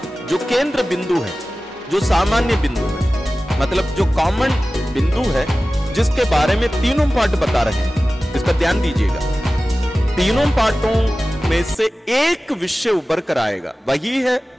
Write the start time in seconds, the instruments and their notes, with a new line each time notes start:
Already playing: analog synth pad D#3 F#3 F#4, synth texture F#4 F#5, analog synth lead D#5, riser
0.03 synth pluck B2 B3 D#4 F#4 A#4 D#5, analog synth pad C#4, synth arpeggio sound F#4, kick, closed hi-hat, cabasa
0.16 synth arpeggio sound A#4, closed hi-hat, cabasa
0.28 analog synth bass B1, analog synth lead B4, synth arpeggio sound D#5, closed hi-hat, open hi-hat
0.40 synth pluck B2 B3 D#4 F#4 A#4 F#5, closed hi-hat, cabasa
0.52 kick, snare, clap, closed hi-hat, cabasa
0.65 snare, closed hi-hat, cabasa
0.77 analog synth bass B1, synth pluck B2 B3 D#4 F#4 A#4 D#5, closed hi-hat, open hi-hat
0.90 closed hi-hat, cabasa
1.02 synth arpeggio sound F#4, analog synth lead A#4, kick, closed hi-hat, swell, cabasa
1.15 synth pluck B2 B3 D#4 F#4 A#4 D#5, synth arpeggio sound A#5, closed hi-hat, cabasa
1.27 analog synth bass B1, synth arpeggio sound D#5, closed hi-hat, open hi-hat
1.40 snare, closed hi-hat, cabasa
2.01 synth pluck G#2 B3 D#4 F#4 G#4 D#5, analog synth pad D#3 G#3 B3 F#4, synth arpeggio sound F#4, analog synth lead B4, violin section B5, kick, closed hi-hat, crash, sub drop, cabasa
2.14 synth arpeggio sound G#4, closed hi-hat, cabasa
2.26 analog synth bass G#1, synth arpeggio sound D#5, closed hi-hat, open hi-hat, cabasa
2.39 synth pluck G#2 B3 D#4 F#4 G#4 F#5, open hi-hat, cabasa
2.51 kick, snare, clap, closed hi-hat, cabasa
2.64 closed hi-hat
2.75 analog synth bass G#1, synth pluck G#2 B3 D#4 F#4 G#4 D#5, analog synth lead C#5, violin section C#6, closed hi-hat, open hi-hat, cabasa
2.88 closed hi-hat, cabasa
3.01 synth arpeggio sound F#4, kick, closed hi-hat, cabasa
3.14 synth pluck G#2 B3 D#4 F#4 G#4 D#5, synth arpeggio sound G#5, closed hi-hat, cabasa
3.25 analog synth bass G#1, synth arpeggio sound D#5, closed hi-hat, open hi-hat, cabasa
3.38 closed hi-hat, cabasa
3.50 synth pluck G#2 B3 D#4 F#4 G#4 D#5, synth arpeggio sound F#4, analog synth lead A#4, violin section A#5, kick, snare, clap, closed hi-hat, cabasa
3.63 synth arpeggio sound G#4, closed hi-hat
3.75 analog synth bass G#1, synth arpeggio sound D#5, closed hi-hat, open hi-hat, cabasa
3.88 closed hi-hat, cabasa
3.99 synth pluck G#2 B3 D#4 F#4 G#4 D#5, analog synth pad G#4, kick, closed hi-hat, cabasa
4.13 closed hi-hat, cabasa
4.25 analog synth bass G#1, analog synth lead B4, violin section B5, kick, closed hi-hat, open hi-hat, cabasa
4.37 synth pluck G#2 B3 D#4 F#4 G#4 F#5, closed hi-hat, cabasa
4.49 synth arpeggio sound F#4, kick, snare, clap, closed hi-hat, cabasa
4.62 synth arpeggio sound G#5, snare, closed hi-hat
4.74 analog synth bass G#1, synth pluck G#2 B3 D#4 F#4 G#4 D#5, synth arpeggio sound D#5, closed hi-hat, open hi-hat, cabasa
4.87 closed hi-hat, cabasa
4.99 synth arpeggio sound F#4, analog synth lead C#5, violin section C#6, kick, closed hi-hat, cabasa
5.12 synth pluck G#2 B3 D#4 F#4 G#4 D#5, synth arpeggio sound G#4, closed hi-hat, cabasa
5.24 analog synth bass D#1, synth arpeggio sound D#5, closed hi-hat, open hi-hat, cabasa
5.36 snare, closed hi-hat, cabasa
5.48 synth pluck G#2 B3 D#4 F#4 G#4 D#5, kick, snare, clap, closed hi-hat, open hi-hat, cabasa
5.62 kick, closed hi-hat
5.73 analog synth bass G#1, closed hi-hat, open hi-hat, cabasa
5.86 closed hi-hat, cabasa
5.98 synth pluck B2 B3 D#4 F#4 A#4 D#5, analog synth pad F#3 F#4, synth arpeggio sound F#4, analog synth lead D#5, violin section D#6, kick, closed hi-hat, cabasa
6.11 synth arpeggio sound A#5, closed hi-hat, cabasa
6.23 analog synth bass B1, synth arpeggio sound D#5, closed hi-hat, open hi-hat, cabasa
6.36 synth pluck B2 B3 D#4 F#4 A#4 F#5, open hi-hat, cabasa
6.47 synth arpeggio sound F#4, kick, snare, clap, closed hi-hat, cabasa
6.61 synth arpeggio sound A#4, closed hi-hat
6.72 analog synth bass B1, synth pluck B2 B3 D#4 F#4 A#4 D#5, analog synth lead D#5, synth arpeggio sound D#5, violin section D#6, closed hi-hat, open hi-hat, cabasa
6.85 closed hi-hat, cabasa
6.97 kick, closed hi-hat, cabasa
7.10 synth pluck B2 B3 D#4 F#4 A#4 D#5, closed hi-hat, cabasa
7.22 analog synth bass B1, closed hi-hat, open hi-hat, cabasa
7.35 closed hi-hat, cabasa
7.46 synth pluck B2 B3 D#4 F#4 A#4 D#5, synth arpeggio sound F#4, analog synth lead D#5, violin section D#6, kick, snare, clap, closed hi-hat, cabasa
7.60 synth arpeggio sound A#5, closed hi-hat
7.72 analog synth bass B1, synth arpeggio sound D#5, closed hi-hat, open hi-hat, cabasa
7.84 closed hi-hat, cabasa
7.96 synth pluck B2 B3 D#4 F#4 A#4 D#5, synth arpeggio sound F#4, kick, closed hi-hat, cabasa
8.09 synth arpeggio sound A#4, closed hi-hat, cabasa
8.21 analog synth bass B1, analog synth lead B4, synth arpeggio sound D#5, violin section B5, kick, closed hi-hat, open hi-hat, cabasa
8.33 synth pluck B2 B3 D#4 F#4 A#4 F#5, closed hi-hat, cabasa
8.46 kick, snare, clap, closed hi-hat, cabasa
8.58 snare, closed hi-hat, cabasa
8.71 analog synth bass B1, synth pluck B2 B3 D#4 F#4 A#4 D#5, closed hi-hat, open hi-hat, cabasa
8.84 closed hi-hat, cabasa
8.96 synth arpeggio sound F#4, analog synth lead A#4, violin section A#5, kick, closed hi-hat, cabasa
9.09 synth pluck B2 B3 D#4 F#4 A#4 D#5, synth arpeggio sound A#5, closed hi-hat, cabasa
9.20 analog synth bass F#1, synth arpeggio sound D#5, closed hi-hat, open hi-hat, cabasa
9.33 snare, closed hi-hat, cabasa
9.45 synth pluck B2 B3 D#4 F#4 A#4 D#5, synth arpeggio sound D#5, kick, snare, clap, closed hi-hat, open hi-hat, cabasa
9.58 synth arpeggio sound F#5, kick, closed hi-hat
9.69 analog synth bass B1, synth arpeggio sound A#5, closed hi-hat, open hi-hat, cabasa
9.83 synth arpeggio sound A#4, closed hi-hat, cabasa
9.95 synth pluck G#2 B3 D#4 F#4 G#4 D#5, analog synth pad G#3, synth arpeggio sound F#4, analog synth lead B4, violin section B5, kick, closed hi-hat, cabasa
10.08 synth arpeggio sound G#4, closed hi-hat, cabasa
10.19 analog synth bass G#1, synth arpeggio sound D#5, closed hi-hat, open hi-hat, cabasa
10.33 synth pluck G#2 B3 D#4 F#4 G#4 F#5, open hi-hat, cabasa
10.44 kick, snare, clap, closed hi-hat, cabasa
10.57 closed hi-hat
10.69 analog synth bass G#1, synth pluck G#2 B3 D#4 F#4 G#4 D#5, analog synth lead C#5, violin section C#6, closed hi-hat, open hi-hat, cabasa
10.82 closed hi-hat, cabasa
10.94 synth arpeggio sound F#4, kick, closed hi-hat, cabasa
11.07 synth pluck G#2 B3 D#4 F#4 G#4 D#5, synth arpeggio sound G#5, closed hi-hat, cabasa
11.19 analog synth bass G#1, synth arpeggio sound D#5, closed hi-hat, open hi-hat, cabasa
11.31 closed hi-hat, cabasa
11.43 synth pluck G#2 B3 D#4 F#4 G#4 D#5, synth arpeggio sound F#4, analog synth lead A#4, violin section A#5, kick, snare, clap, closed hi-hat, cabasa
11.56 synth arpeggio sound G#4, closed hi-hat
11.68 analog synth bass G#1, synth arpeggio sound D#5, closed hi-hat, open hi-hat, cabasa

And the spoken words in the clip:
जो केंद्र बिंदु है, जो सामान्य बिंदु है मतलब जो कॉमन बिंदु है, जिसके बारे में तीनों पाठ बता रहे हैं, इस पर ध्यान दीजिएगा। तीनों पाठों में से एक विषय उभर कर आएगा, वही है